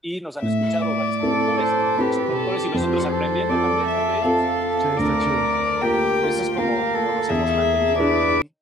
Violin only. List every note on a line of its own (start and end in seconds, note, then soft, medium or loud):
0.40 0.83 E5 soft
0.82 1.62 D5 soft
1.60 1.99 C5 soft
1.98 2.36 B4 soft
2.37 2.78 A4 soft
2.76 3.51 C5 soft
3.50 3.86 D5 soft
3.87 4.24 E5 soft
4.22 4.98 F5 soft
4.97 5.83 D5 soft
5.81 6.58 G5 soft
6.57 7.30 F5 soft
7.29 7.98 E5 soft
7.99 8.42 D5 medium